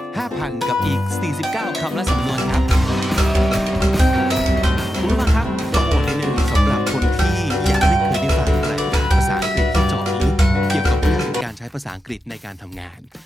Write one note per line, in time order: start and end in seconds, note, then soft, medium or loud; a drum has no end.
0.00 0.11 D3 medium
0.00 0.25 C4 medium
0.00 0.25 F4 medium
0.00 0.26 A4 medium
0.00 0.59 D5 medium
0.14 0.75 A2 medium
0.30 0.73 C4 medium
0.30 0.74 F4 medium
0.30 0.74 A4 medium
0.61 1.38 B4 medium
0.78 1.39 G2 medium
0.78 0.97 F3 medium
0.78 0.97 B3 medium
0.78 0.98 D4 medium
1.10 1.53 F3 medium
1.10 1.53 B3 medium
1.10 1.54 D4 medium
1.43 2.04 D3 medium
1.43 1.73 G5 loud
1.60 1.86 F3 medium
1.60 1.86 B3 medium
1.60 1.86 D4 medium
1.75 1.83 E5 loud
1.90 2.33 G3 medium
1.90 2.33 B3 medium
1.90 2.34 E4 medium
2.07 2.48 C3 medium
2.07 2.68 C3 medium
2.07 3.18 D5 medium
2.07 kick medium
2.07 cross-stick medium
2.07 ride soft
2.38 2.82 G3 medium
2.38 2.82 B3 medium
2.38 2.82 E4 medium
2.38 cross-stick medium
2.38 ride soft
2.52 2.67 C4 medium
2.52 kick medium
2.52 ride soft
2.71 3.32 G2 medium
2.71 3.12 C3 medium
2.71 kick medium
2.71 cross-stick medium
2.71 ride medium
2.88 3.14 G3 medium
2.88 3.14 B3 medium
2.88 3.15 E4 medium
3.02 ride medium
3.16 3.31 G3 medium
3.16 3.29 G3 medium
3.16 3.30 B3 medium
3.16 3.30 E4 medium
3.16 4.01 E5 medium
3.16 kick medium
3.16 cross-stick medium
3.16 ride medium
3.35 3.96 C3 medium
3.35 3.76 G3 loud
3.35 3.62 G3 medium
3.35 3.62 B3 medium
3.35 3.62 E4 medium
3.35 kick medium
3.35 ride medium
3.51 cross-stick medium
3.66 4.10 G3 medium
3.66 4.10 B3 medium
3.66 4.10 E4 medium
3.66 ride soft
3.80 3.95 G3 medium
3.80 kick medium
3.80 cross-stick medium
3.80 ride medium
3.99 4.60 G2 soft
3.99 4.53 C4 medium
3.99 4.30 G5 medium
3.99 kick medium
3.99 ride medium
4.16 4.42 G3 medium
4.16 4.43 B3 medium
4.16 4.43 E4 medium
4.30 4.61 E5 medium
4.30 cross-stick medium
4.30 ride soft
4.46 4.89 G3 medium
4.46 4.90 C4 medium
4.46 4.90 E4 medium
4.46 kick medium
4.46 ride medium
4.63 5.04 A2 medium
4.63 5.24 A2 medium
4.63 5.71 C5 medium
4.63 kick medium
4.63 cross-stick medium
4.63 ride soft
4.94 5.25 G3 medium
4.94 5.25 C4 medium
4.94 5.25 E4 medium
4.94 cross-stick medium
4.94 ride soft
5.08 5.23 A3 loud
5.08 kick medium
5.08 ride soft
5.27 5.68 A2 medium
5.27 5.88 E3 medium
5.27 kick medium
5.27 cross-stick medium
5.27 ride soft
5.44 5.70 G3 medium
5.44 5.71 C4 medium
5.44 5.71 E4 medium
5.58 ride soft
5.72 5.87 E3 medium
5.72 6.17 A3 medium
5.72 6.17 C4 medium
5.72 6.18 F#4 medium
5.72 6.43 D5 medium
5.72 kick medium
5.72 cross-stick medium
5.72 ride soft
5.91 6.32 D3 loud
5.91 6.52 D3 medium
5.91 kick medium
5.91 ride medium
6.08 cross-stick medium
6.22 6.53 A3 medium
6.22 6.53 C4 medium
6.22 6.53 F#4 medium
6.22 ride soft
6.36 6.51 A2 medium
6.36 kick medium
6.36 cross-stick medium
6.36 ride soft
6.48 6.55 E5 medium
6.55 7.09 G#2 medium
6.55 6.88 D5 medium
6.55 kick medium
6.55 ride soft
6.71 6.98 A3 medium
6.71 6.98 C4 medium
6.71 6.98 F#4 medium
6.87 7.19 F#5 loud
6.87 cross-stick medium
6.87 ride soft
7.02 7.45 D4 medium
7.02 7.45 F#4 medium
7.02 7.46 B4 medium
7.02 kick medium
7.02 ride soft
7.19 7.60 G2 medium
7.19 7.80 G3 medium
7.19 7.65 G5 medium
7.19 kick medium
7.19 cross-stick medium
7.19 ride soft
7.50 7.94 D4 medium
7.50 7.94 F#4 medium
7.50 7.94 B4 medium
7.50 cross-stick medium
7.50 ride soft
7.64 7.79 G3 loud
7.64 7.73 G5 loud
7.64 kick medium
7.64 ride soft
7.74 7.81 A5 medium
7.81 8.24 G2 loud
7.81 8.44 D3 medium
7.81 8.13 G5 loud
7.81 kick medium
7.81 cross-stick medium
7.81 ride medium
7.99 8.26 D4 medium
7.99 8.26 F#4 medium
7.99 8.26 B4 medium
8.14 8.77 E5 medium
8.14 ride soft
8.28 8.43 D3 medium
8.28 8.41 D4 medium
8.28 8.41 F#4 medium
8.28 8.41 B4 medium
8.28 kick medium
8.28 cross-stick medium
8.28 ride medium
8.46 8.87 D3 loud
8.46 9.07 G3 medium
8.46 8.66 D4 medium
8.46 8.66 F#4 medium
8.46 8.66 B4 medium
8.46 kick medium
8.46 ride medium
8.63 cross-stick medium
8.77 9.21 D4 medium
8.77 9.21 F#4 medium
8.77 9.21 B4 medium
8.77 8.93 D5 medium
8.77 ride medium
8.92 9.07 D3 loud
8.92 9.11 B4 medium
8.92 kick medium
8.92 cross-stick medium
8.92 ride medium
9.10 9.71 D3 medium
9.10 9.65 G3 medium
9.10 9.42 G5 medium
9.10 kick medium
9.10 ride soft
9.27 9.54 D4 medium
9.27 9.54 F#4 medium
9.27 9.54 B4 medium
9.42 9.72 E5 medium
9.42 cross-stick medium
9.42 ride medium
9.57 9.69 D4 medium
9.57 9.69 F#4 medium
9.57 9.69 B4 medium
9.57 kick medium
9.57 ride medium
9.74 10.15 G2 medium
9.74 10.35 G3 medium
9.74 10.01 D4 medium
9.74 10.01 F#4 medium
9.74 10.01 B4 medium
9.74 10.35 D5 medium
9.74 kick medium
9.74 cross-stick medium
9.74 ride soft
10.06 10.49 D4 medium
10.06 10.49 F#4 medium
10.06 10.49 B4 medium
10.06 cross-stick medium
10.06 ride soft
10.20 10.34 G3 medium
10.20 kick medium
10.20 ride soft
10.38 10.79 G2 medium
10.38 10.99 D3 medium
10.38 10.69 F#5 medium
10.38 kick loud
10.38 cross-stick medium
10.38 ride soft
10.54 10.81 D4 medium
10.54 10.81 F#4 medium
10.54 10.82 B4 medium
10.70 11.41 G5 medium
10.70 ride soft
10.84 10.99 D3 medium
10.84 10.96 D4 medium
10.84 10.97 F#4 medium
10.84 10.97 B4 medium
10.84 kick medium
10.84 cross-stick medium
10.84 ride soft
11.02 11.30 D3 loud
11.02 11.41 G3 medium
11.02 11.29 D4 medium
11.02 11.29 F#4 medium
11.02 11.29 B4 medium
11.02 kick medium
11.02 ride soft
11.19 cross-stick medium
11.34 11.41 B2 medium
11.34 11.41 D4 medium
11.34 11.41 F#4 medium
11.34 11.41 B4 medium
11.34 ride medium